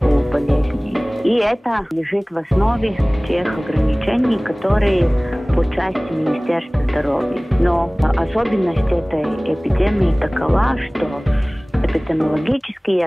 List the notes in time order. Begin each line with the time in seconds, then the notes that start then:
0.01 B2 B3 D4 F#4 C#5, kick, closed hi-hat, maracas
0.17 maracas
0.32 maracas
0.49 G#2 B3 D4 F#4 C#5, kick, maracas
0.63 closed hi-hat, maracas
0.80 maracas
0.95 A2 B3 D4 F#4 C#5, snare, maracas
1.12 maracas
2.51 A2 A3 C#4 E4 C#5, kick, closed hi-hat, downlifter, maracas
2.67 maracas
2.99 G#2 A3 C#4 E4 C#5, kick, maracas
3.13 snare, closed hi-hat, maracas
3.30 maracas
3.45 G#2 A3 C#4 E4 C#5, snare
3.62 maracas
3.76 A2 A3 C#4 E4 C#5, kick, closed hi-hat, maracas
3.93 maracas
4.24 G#2 A3 C#4 E4 C#5, cross-stick, maracas
4.39 closed hi-hat, maracas
4.55 maracas
4.70 A2 A3 C#4 E4 C#5, kick, maracas
4.86 snare, maracas
5.01 B2 B3 D4 F#4 D5, kick, closed hi-hat, maracas
5.17 maracas
5.33 high timbale
5.49 G#2 B3 D4 F#4 D5, kick, maracas
5.63 closed hi-hat, maracas
5.80 maracas
5.95 A2 B3 D4 F#4 D5, snare
6.12 maracas
6.26 B3 D4 F#4 D5, closed hi-hat, maracas
6.43 maracas
6.74 B3 D4 F#4 D5, kick, cross-stick, maracas
6.89 snare, closed hi-hat, maracas
7.05 maracas
7.20 B2 B3 D4 F#4 D5, maracas
7.37 snare, maracas
7.51 F#2 A3 C#4 F#4 C#5, kick, closed hi-hat, maracas
7.68 maracas
7.99 E2 A3 C#4 F#4 C#5, kick, maracas
8.14 snare, closed hi-hat, maracas
8.30 maracas
8.45 E2 A3 C#4 F#4 C#5, snare
8.62 maracas
8.76 F#2 A3 C#4 F#4 C#5, kick, closed hi-hat, maracas
8.93 maracas
9.24 E2 A3 C#4 F#4 C#5, cross-stick, maracas
9.39 closed hi-hat, maracas
9.55 maracas
9.70 F#2 A3 C#4 F#4 C#5, kick, maracas
9.86 snare, maracas
10.01 D2 A3 D4 F#4 D5, kick, closed hi-hat, maracas
10.17 maracas
10.33 high timbale, maracas
10.49 C#2 A3 D4 F#4 D5, kick, maracas
10.63 closed hi-hat, high timbale, maracas
10.80 maracas
10.95 D2 A3 D4 F#4 D5, snare, maracas
11.12 maracas
11.26 A3 D4 F#4 D5, kick, closed hi-hat, maracas
11.43 maracas
11.57 maracas
11.74 A3 D4 F#4 D5, kick, cross-stick, high timbale, maracas
11.89 snare, closed hi-hat, maracas
12.05 maracas
12.20 E2 A3 D4 F#4 D5, maracas
12.36 snare, maracas
12.51 A2 A3 C#4 E4 C#5, kick, closed hi-hat, maracas